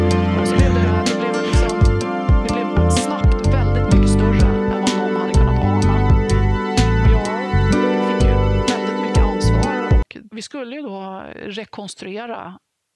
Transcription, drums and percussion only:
0.11 closed hi-hat
0.39 cross-stick
0.58 kick, closed hi-hat
1.06 snare, closed hi-hat
1.53 kick, closed hi-hat
1.69 closed hi-hat
1.81 kick
1.85 closed hi-hat
2.01 closed hi-hat
2.29 kick
2.49 closed hi-hat
2.77 cross-stick
2.97 snare, closed hi-hat
3.24 kick
3.44 closed hi-hat
3.91 kick, closed hi-hat
4.39 kick, closed hi-hat
4.87 snare, closed hi-hat
5.34 kick, closed hi-hat
5.82 closed hi-hat
6.10 kick
6.30 closed hi-hat
6.77 snare, closed hi-hat
7.05 kick
7.25 closed hi-hat
7.72 closed hi-hat
8.20 kick, closed hi-hat
8.68 snare, closed hi-hat
9.15 kick, closed hi-hat
9.63 closed hi-hat
9.91 kick

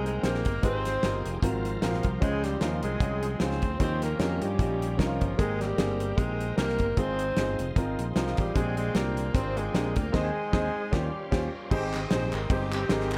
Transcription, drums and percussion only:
0.06 closed hi-hat
0.23 snare, closed hi-hat
0.35 snare
0.45 kick, closed hi-hat
0.63 kick, closed hi-hat
0.85 snare, closed hi-hat
1.03 snare, closed hi-hat
1.26 closed hi-hat
1.43 kick, closed hi-hat
1.65 closed hi-hat
1.82 snare, closed hi-hat
1.93 snare
2.03 kick, closed hi-hat
2.22 kick, closed hi-hat
2.44 snare, closed hi-hat
2.61 snare, closed hi-hat
2.83 closed hi-hat
3.00 kick, closed hi-hat
3.23 closed hi-hat
3.40 snare, closed hi-hat
3.51 snare
3.62 kick, closed hi-hat
3.80 kick, closed hi-hat
4.02 snare, closed hi-hat
4.20 snare, closed hi-hat
4.42 closed hi-hat
4.59 kick, closed hi-hat
4.82 closed hi-hat
4.99 kick, snare, closed hi-hat
5.21 kick, closed hi-hat
5.39 kick, closed hi-hat
5.61 snare, closed hi-hat
5.78 snare, closed hi-hat
6.00 closed hi-hat
6.18 kick, closed hi-hat
6.41 closed hi-hat
6.58 snare, closed hi-hat
6.69 snare
6.79 kick, closed hi-hat
6.97 kick, closed hi-hat
7.19 closed hi-hat
7.37 snare, closed hi-hat
7.59 closed hi-hat
7.76 kick, closed hi-hat
7.99 closed hi-hat
8.16 snare, closed hi-hat
8.27 snare
8.37 kick, closed hi-hat
8.55 kick, closed hi-hat
8.77 closed hi-hat
8.95 snare, closed hi-hat
9.17 closed hi-hat
9.35 kick, closed hi-hat
9.57 closed hi-hat
9.75 snare, closed hi-hat
9.96 kick, closed hi-hat
10.14 kick, snare, crash
10.53 kick, snare
10.93 kick, snare
11.32 kick, snare, crash
11.71 kick, crash
11.93 snare, clap, ride
12.11 snare, ride
12.33 clap, ride
12.50 kick, ride
12.72 clap, ride
12.89 snare, ride
13.01 snare
13.11 clap, ride

